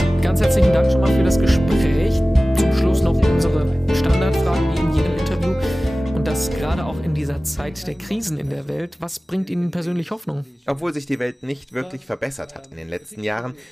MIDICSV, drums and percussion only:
0, 0, Header, 1, 2, 480
1, 0, Start_track
1, 0, Key_signature, -1, "major"
1, 0, Tempo, 434783
1, 1643, Time_signature, 4, 2, 24, 8
1, 12909, End_track
2, 0, Start_track
2, 0, Title_t, "Drums"
2, 211, Note_on_c, 9, 42, 40
2, 321, Note_off_c, 9, 42, 0
2, 447, Note_on_c, 9, 36, 25
2, 459, Note_on_c, 9, 42, 46
2, 558, Note_off_c, 9, 36, 0
2, 569, Note_off_c, 9, 42, 0
2, 685, Note_on_c, 9, 36, 61
2, 690, Note_on_c, 9, 37, 59
2, 690, Note_on_c, 9, 42, 54
2, 796, Note_off_c, 9, 36, 0
2, 801, Note_off_c, 9, 37, 0
2, 801, Note_off_c, 9, 42, 0
2, 925, Note_on_c, 9, 42, 43
2, 1035, Note_off_c, 9, 42, 0
2, 1164, Note_on_c, 9, 37, 60
2, 1164, Note_on_c, 9, 42, 47
2, 1274, Note_off_c, 9, 37, 0
2, 1274, Note_off_c, 9, 42, 0
2, 1402, Note_on_c, 9, 36, 24
2, 1406, Note_on_c, 9, 42, 43
2, 1513, Note_off_c, 9, 36, 0
2, 1516, Note_off_c, 9, 42, 0
2, 1641, Note_on_c, 9, 36, 58
2, 1642, Note_on_c, 9, 42, 65
2, 1752, Note_off_c, 9, 36, 0
2, 1753, Note_off_c, 9, 42, 0
2, 1879, Note_on_c, 9, 37, 56
2, 1879, Note_on_c, 9, 42, 43
2, 1990, Note_off_c, 9, 37, 0
2, 1990, Note_off_c, 9, 42, 0
2, 2124, Note_on_c, 9, 42, 44
2, 2235, Note_off_c, 9, 42, 0
2, 2360, Note_on_c, 9, 36, 26
2, 2367, Note_on_c, 9, 42, 47
2, 2471, Note_off_c, 9, 36, 0
2, 2477, Note_off_c, 9, 42, 0
2, 2597, Note_on_c, 9, 36, 60
2, 2597, Note_on_c, 9, 42, 57
2, 2707, Note_off_c, 9, 42, 0
2, 2708, Note_off_c, 9, 36, 0
2, 2839, Note_on_c, 9, 37, 61
2, 2839, Note_on_c, 9, 42, 42
2, 2949, Note_off_c, 9, 37, 0
2, 2949, Note_off_c, 9, 42, 0
2, 3082, Note_on_c, 9, 42, 41
2, 3192, Note_off_c, 9, 42, 0
2, 3318, Note_on_c, 9, 36, 24
2, 3323, Note_on_c, 9, 42, 42
2, 3429, Note_off_c, 9, 36, 0
2, 3434, Note_off_c, 9, 42, 0
2, 3559, Note_on_c, 9, 36, 59
2, 3564, Note_on_c, 9, 37, 62
2, 3564, Note_on_c, 9, 42, 55
2, 3669, Note_off_c, 9, 36, 0
2, 3675, Note_off_c, 9, 37, 0
2, 3675, Note_off_c, 9, 42, 0
2, 3803, Note_on_c, 9, 42, 39
2, 3913, Note_off_c, 9, 42, 0
2, 4047, Note_on_c, 9, 42, 42
2, 4158, Note_off_c, 9, 42, 0
2, 4280, Note_on_c, 9, 36, 24
2, 4283, Note_on_c, 9, 42, 44
2, 4391, Note_off_c, 9, 36, 0
2, 4394, Note_off_c, 9, 42, 0
2, 4517, Note_on_c, 9, 37, 56
2, 4517, Note_on_c, 9, 42, 56
2, 4519, Note_on_c, 9, 36, 56
2, 4627, Note_off_c, 9, 37, 0
2, 4627, Note_off_c, 9, 42, 0
2, 4629, Note_off_c, 9, 36, 0
2, 4759, Note_on_c, 9, 42, 44
2, 4870, Note_off_c, 9, 42, 0
2, 4998, Note_on_c, 9, 37, 60
2, 4998, Note_on_c, 9, 42, 47
2, 5108, Note_off_c, 9, 37, 0
2, 5108, Note_off_c, 9, 42, 0
2, 5240, Note_on_c, 9, 36, 24
2, 5246, Note_on_c, 9, 42, 46
2, 5351, Note_off_c, 9, 36, 0
2, 5356, Note_off_c, 9, 42, 0
2, 5481, Note_on_c, 9, 36, 63
2, 5482, Note_on_c, 9, 42, 60
2, 5591, Note_off_c, 9, 36, 0
2, 5592, Note_off_c, 9, 42, 0
2, 5719, Note_on_c, 9, 37, 55
2, 5719, Note_on_c, 9, 42, 40
2, 5830, Note_off_c, 9, 37, 0
2, 5830, Note_off_c, 9, 42, 0
2, 5967, Note_on_c, 9, 42, 41
2, 6078, Note_off_c, 9, 42, 0
2, 6204, Note_on_c, 9, 36, 25
2, 6207, Note_on_c, 9, 42, 48
2, 6314, Note_off_c, 9, 36, 0
2, 6318, Note_off_c, 9, 42, 0
2, 6442, Note_on_c, 9, 36, 59
2, 6442, Note_on_c, 9, 42, 57
2, 6552, Note_off_c, 9, 36, 0
2, 6552, Note_off_c, 9, 42, 0
2, 6686, Note_on_c, 9, 37, 57
2, 6686, Note_on_c, 9, 42, 44
2, 6797, Note_off_c, 9, 37, 0
2, 6797, Note_off_c, 9, 42, 0
2, 6927, Note_on_c, 9, 42, 39
2, 7037, Note_off_c, 9, 42, 0
2, 7162, Note_on_c, 9, 36, 24
2, 7170, Note_on_c, 9, 42, 39
2, 7273, Note_off_c, 9, 36, 0
2, 7281, Note_off_c, 9, 42, 0
2, 7403, Note_on_c, 9, 36, 59
2, 7405, Note_on_c, 9, 37, 55
2, 7405, Note_on_c, 9, 42, 55
2, 7513, Note_off_c, 9, 36, 0
2, 7516, Note_off_c, 9, 37, 0
2, 7516, Note_off_c, 9, 42, 0
2, 7642, Note_on_c, 9, 42, 38
2, 7752, Note_off_c, 9, 42, 0
2, 7886, Note_on_c, 9, 42, 38
2, 7997, Note_off_c, 9, 42, 0
2, 8120, Note_on_c, 9, 36, 25
2, 8126, Note_on_c, 9, 42, 42
2, 8231, Note_off_c, 9, 36, 0
2, 8236, Note_off_c, 9, 42, 0
2, 8359, Note_on_c, 9, 36, 58
2, 8360, Note_on_c, 9, 37, 57
2, 8360, Note_on_c, 9, 42, 56
2, 8469, Note_off_c, 9, 36, 0
2, 8470, Note_off_c, 9, 37, 0
2, 8470, Note_off_c, 9, 42, 0
2, 8595, Note_on_c, 9, 42, 41
2, 8706, Note_off_c, 9, 42, 0
2, 8833, Note_on_c, 9, 37, 60
2, 8833, Note_on_c, 9, 42, 43
2, 8943, Note_off_c, 9, 37, 0
2, 8943, Note_off_c, 9, 42, 0
2, 9067, Note_on_c, 9, 42, 42
2, 9074, Note_on_c, 9, 36, 23
2, 9177, Note_off_c, 9, 42, 0
2, 9185, Note_off_c, 9, 36, 0
2, 9304, Note_on_c, 9, 42, 58
2, 9313, Note_on_c, 9, 36, 61
2, 9415, Note_off_c, 9, 42, 0
2, 9424, Note_off_c, 9, 36, 0
2, 9548, Note_on_c, 9, 37, 52
2, 9548, Note_on_c, 9, 42, 39
2, 9658, Note_off_c, 9, 37, 0
2, 9658, Note_off_c, 9, 42, 0
2, 9792, Note_on_c, 9, 42, 41
2, 9902, Note_off_c, 9, 42, 0
2, 10034, Note_on_c, 9, 42, 44
2, 10035, Note_on_c, 9, 36, 23
2, 10144, Note_off_c, 9, 42, 0
2, 10146, Note_off_c, 9, 36, 0
2, 10274, Note_on_c, 9, 42, 55
2, 10276, Note_on_c, 9, 36, 54
2, 10385, Note_off_c, 9, 42, 0
2, 10387, Note_off_c, 9, 36, 0
2, 10518, Note_on_c, 9, 37, 55
2, 10518, Note_on_c, 9, 42, 40
2, 10628, Note_off_c, 9, 37, 0
2, 10628, Note_off_c, 9, 42, 0
2, 10758, Note_on_c, 9, 42, 39
2, 10868, Note_off_c, 9, 42, 0
2, 10996, Note_on_c, 9, 36, 23
2, 10999, Note_on_c, 9, 42, 40
2, 11106, Note_off_c, 9, 36, 0
2, 11109, Note_off_c, 9, 42, 0
2, 12909, End_track
0, 0, End_of_file